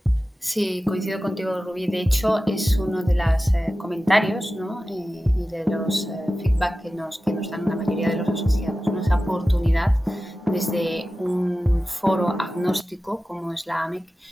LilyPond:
\new DrumStaff \with { instrumentName = "Drums" } \drummode { \time 4/4 \tempo 4 = 75 <bd cymr>16 cymr16 cymr8 <cymr sn>16 cymr16 <hho sn>8 cymr16 sn16 <bd cymr>16 sn16 <cymr sn>16 bd16 <cymr sn>16 bd16 | <bd cymr>16 bd16 <cymr sn>8 <cymr sn>16 sn16 cymr16 cymr16 cymr16 cymr16 <bd cymr>8 <cymr sn>16 sn16 cymr16 sn16 | <bd cymr>16 cymr16 cymr8 <cymr sn>16 cymr16 <cymr sn>16 <cymr sn>16 <cymr sn>16 <cymr sn>16 <bd cymr>16 sn16 <cymr sn>16 bd16 <cymr sn>16 bd16 | <bd cymr>16 bd16 <cymr sn>8 <cymr sn>16 sn16 cymr16 cymr16 cymr16 cymr16 <bd cymr>8 <cymr sn>16 sn16 cymr16 sn16 | }